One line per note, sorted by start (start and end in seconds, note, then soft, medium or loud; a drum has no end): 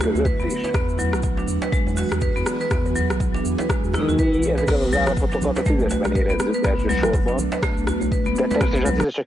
0.00 0.71 D3 medium
0.00 0.71 A3 medium
0.00 0.70 E4 medium
0.00 4.64 F#4 medium
0.00 0.14 F#4 medium
0.00 cross-stick medium
0.00 djembe bass medium
0.00 shaker medium
0.15 0.31 D2 loud
0.15 djembe tone medium
0.15 shaker soft
0.25 0.33 B4 loud
0.25 kick medium
0.25 shaker soft
0.40 0.47 D2 medium
0.40 0.45 B3 medium
0.40 shaker soft
0.50 shaker medium
0.64 0.69 B4 medium
0.64 djembe slap medium
0.64 djembe tone medium
0.64 shaker soft
0.74 1.15 E2 loud
0.74 4.64 E3 medium
0.74 9.05 B3 medium
0.74 0.82 B3 loud
0.74 4.64 G#4 medium
0.74 kick loud
0.74 cross-stick medium
0.74 shaker soft
0.89 shaker soft
0.98 1.12 F#3 medium
0.98 djembe tone medium
0.98 djembe bass medium
0.98 shaker medium
1.13 1.43 B1 medium
1.13 cross-stick medium
1.13 shaker soft
1.23 1.31 F#3 medium
1.23 kick medium
1.23 shaker soft
1.37 1.47 D4 medium
1.37 djembe slap medium
1.37 shaker soft
1.47 1.58 E2 medium
1.47 djembe tone medium
1.47 shaker medium
1.62 1.72 B4 medium
1.62 djembe slap loud
1.62 shaker soft
1.72 1.80 G#3 loud
1.72 kick loud
1.72 shaker soft
1.87 2.03 E2 medium
1.87 djembe tone medium
1.87 shaker soft
1.97 2.10 F#4 medium
1.97 djembe slap medium
1.97 shaker medium
2.11 2.28 E2 medium
2.11 cross-stick medium
2.11 shaker soft
2.21 2.30 B4 loud
2.21 kick medium
2.21 shaker soft
2.36 2.44 E2 medium
2.36 2.42 B3 medium
2.36 djembe tone medium
2.36 shaker soft
2.46 cross-stick medium
2.46 shaker medium
2.61 2.66 B4 loud
2.61 shaker soft
2.71 3.11 E2 medium
2.71 2.79 B3 loud
2.71 kick loud
2.71 cross-stick medium
2.71 djembe tone medium
2.71 shaker soft
2.86 shaker soft
2.95 3.09 F#3 medium
2.95 djembe bass medium
2.95 shaker medium
3.10 3.40 B1 medium
3.10 cross-stick medium
3.10 shaker soft
3.20 3.28 F#3 medium
3.20 kick loud
3.20 djembe tone medium
3.20 shaker soft
3.34 3.44 D4 medium
3.34 djembe slap medium
3.34 shaker soft
3.45 3.55 E2 medium
3.45 shaker medium
3.58 3.68 B4 medium
3.58 djembe slap loud
3.58 djembe tone medium
3.58 shaker soft
3.69 3.77 G#3 medium
3.69 kick loud
3.69 cross-stick medium
3.69 shaker medium
3.84 4.00 E2 medium
3.84 shaker soft
3.93 4.02 E4 medium
3.93 cross-stick medium
3.93 djembe slap medium
3.93 djembe bass medium
3.93 shaker medium
4.08 4.16 E2 medium
4.08 4.18 F#4 medium
4.08 djembe tone medium
4.08 shaker soft
4.19 4.32 B4 medium
4.19 kick loud
4.19 shaker soft
4.33 4.63 B1 medium
4.33 4.42 B4 medium
4.33 shaker soft
4.43 djembe tone medium
4.43 shaker medium
4.58 4.63 B4 medium
4.58 djembe slap medium
4.58 shaker soft
4.67 5.08 B1 medium
4.67 9.05 A3 medium
4.67 4.76 B3 medium
4.67 9.05 D4 medium
4.67 kick loud
4.67 cross-stick medium
4.67 crash medium
4.67 low conga loud
4.67 shaker medium
4.82 shaker soft
4.92 5.05 F#3 medium
4.92 high conga loud
4.92 djembe bass loud
4.92 shaker medium
5.06 5.37 F#1 medium
5.06 cross-stick medium
5.06 djembe tone medium
5.06 low conga loud
5.06 shaker soft
5.17 5.25 F#3 medium
5.17 kick loud
5.17 shaker soft
5.31 5.41 D4 medium
5.31 djembe slap medium
5.31 shaker soft
5.42 5.52 B1 medium
5.42 djembe tone medium
5.42 low conga loud
5.42 shaker medium
5.56 5.65 B4 medium
5.56 djembe slap loud
5.56 shaker soft
5.65 5.74 A3 loud
5.65 kick loud
5.65 high conga medium
5.65 shaker medium
5.80 5.97 B1 medium
5.80 shaker soft
5.90 6.04 F#4 medium
5.90 djembe slap medium
5.90 djembe tone medium
5.90 shaker medium
6.04 6.22 B1 loud
6.04 cross-stick medium
6.04 high conga loud
6.04 shaker soft
6.15 6.23 B4 medium
6.15 kick loud
6.15 shaker soft
6.29 6.37 B1 medium
6.29 6.35 B3 medium
6.29 djembe tone medium
6.29 shaker soft
6.39 cross-stick medium
6.39 high conga medium
6.39 shaker loud
6.53 6.60 B4 medium
6.53 shaker soft
6.64 7.05 B1 medium
6.64 6.72 B3 loud
6.64 kick loud
6.64 cross-stick medium
6.64 low conga loud
6.64 shaker soft
6.79 djembe tone medium
6.79 shaker soft
6.89 7.02 F#3 loud
6.89 high conga loud
6.89 djembe bass medium
6.89 shaker medium
7.03 7.34 F#1 medium
7.03 cross-stick medium
7.03 low conga loud
7.03 shaker soft
7.13 7.21 F#3 medium
7.13 kick loud
7.13 djembe tone medium
7.13 shaker soft
7.28 7.37 D4 medium
7.28 djembe slap medium
7.28 shaker soft
7.38 7.49 B1 medium
7.38 low conga loud
7.38 shaker medium
7.52 7.62 B4 medium
7.52 djembe slap loud
7.52 shaker soft
7.62 7.71 A3 loud
7.62 kick loud
7.62 cross-stick loud
7.62 djembe tone medium
7.62 shaker medium
7.77 7.94 B1 medium
7.77 shaker soft
7.87 8.00 F#4 medium
7.87 cross-stick medium
7.87 djembe bass medium
7.87 shaker medium
8.01 8.18 B1 medium
8.01 djembe tone medium
8.01 shaker soft
8.12 8.20 B4 loud
8.12 kick loud
8.12 shaker soft
8.26 8.34 B1 medium
8.26 8.32 B3 loud
8.26 high conga medium
8.26 shaker soft
8.36 shaker medium
8.51 8.56 B4 loud
8.51 djembe slap medium
8.51 djembe tone medium
8.51 high conga medium
8.51 shaker soft
8.61 9.02 B1 medium
8.61 8.69 B3 loud
8.61 kick loud
8.61 cross-stick medium
8.61 low conga loud
8.61 shaker medium
8.75 shaker soft
8.85 8.99 F#3 loud
8.85 high conga loud
8.85 djembe tone medium
8.85 djembe bass medium
8.85 shaker loud
9.00 9.05 F#1 medium
9.00 cross-stick medium
9.00 low conga loud
9.00 shaker soft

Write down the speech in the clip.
között is. Mi ezeket az állapotokat a tízesben érezzük elsősorban, de természetesen a tízesek